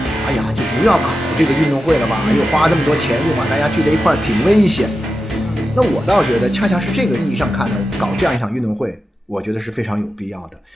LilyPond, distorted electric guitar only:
\new Staff \with { instrumentName = "Distorted electric guitar" } { \clef bass \time 4/4 \key d \minor \tempo 4 = 114 <d, a, d>8 <d, a,>8 <f, c f>4. <d, a, d>8 r8 <c g c'>8~ | <c g c'>8 <d, a, d>8 <c g c'>8 <f, c f>4 <a, e a>4. | <d, a, d>8 <d, a,>8 <d, a,>8 <d, a,>8 <d, a,>8 <d, a,>8 <d, a,>8 <c g c'>8 | <c g>8 <c g>8 <c g>8 <c g>8 <c g>8 <c g>8 <c g>8 <f, c f>8 | }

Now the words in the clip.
哎呀，就不要搞这个运动会了吧，又花这么多钱，又把大家聚在一块儿，挺危险的。嗯，那我倒觉得，恰恰是这个意义上看呢，搞这样一场运动会，我觉得是非常有必要的。